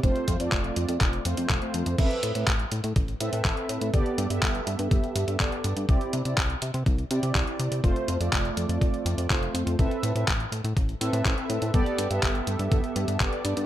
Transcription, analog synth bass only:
X:1
M:4/4
L:1/16
Q:1/4=123
K:Am
V:1 name="Analog synth bass" clef=bass
F,,, z F,, F,, F,,,2 F,, F,, F,,,2 F,, F,, F,,, z F,, F,, | A,,, z A,, A,, A,,,2 A,, A,, A,,,2 A,, A,, A,,, z A,, A,, | G,,, z G,, G,, G,,,2 G,, G,, G,,, z G,, G,, G,,, z G,, G,, | C,, z C, C, C,,2 C, C, C,,2 C, C, C,, z C, C, |
F,,, z F,, F,, F,,,2 F,, F,, F,,, z F,, F,, F,,,2 F,, F,, | A,,, z A,, A,, A,,,2 A,, A,, A,,,2 A,, A,, A,,, z A,, A,, | G,,, z G,, G,, G,,,2 G,, G,, G,,, z G,, G,, G,,, z G,, G,, |]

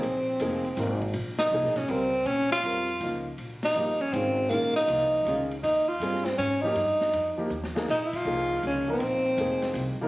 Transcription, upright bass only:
X:1
M:3/4
L:1/8
Q:"Swing" 1/4=160
K:Bbdor
V:1 name="Upright bass" clef=bass
B,,,2 F,,,2 A,,,2 | B,,,2 (3C,, B,,, A,,, D,,2 | B,,2 F,,2 D,,2 | B,,,2 G,,,2 A,,,2 |
B,,,2 C,,2 D,,2 | E,,2 G,,2 A,,2 | G,,2 F,,2 E,,2 | B,,,2 C,,2 D,,2 |
B,,,2 F,,,2 C,, z |]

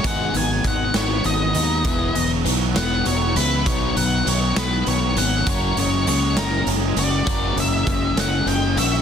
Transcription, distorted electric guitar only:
X:1
M:6/8
L:1/8
Q:3/8=66
K:F#mix
V:1 name="Distorted electric guitar" clef=bass
G,, D, G, B, G, D | E, F, F, B, F, E | B,, D, D, B, D, C | F, G, G, C G, F |
F, G, G, C G, F |]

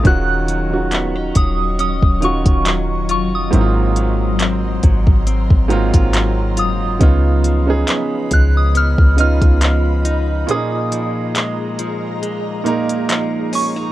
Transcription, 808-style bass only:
X:1
M:4/4
L:1/16
Q:"Swing 16ths" 1/4=69
K:Ebm
V:1 name="808-style bass" clef=bass
E,,,6 E,,,3 E,,,2 E,,,3 F,,,2 | A,,,6 A,,, A,,,2 A,,,2 A,,,3 G,,,2 | D,,4 z2 D,,3 D,,2 D,,4- D,, | z16 |]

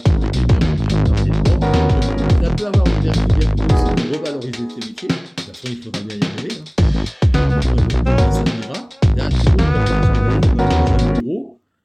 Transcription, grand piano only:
X:1
M:4/4
L:1/16
Q:"Swing 16ths" 1/4=107
K:G#m
V:1 name="Grand piano"
z8 z3 [B,CFA]4- [B,CFA] | z8 z2 [B,DFG] z4 z | z16 | z8 z2 [B,CFA] z4 z |
z8 z3 [B,CFA]4- [B,CFA] |]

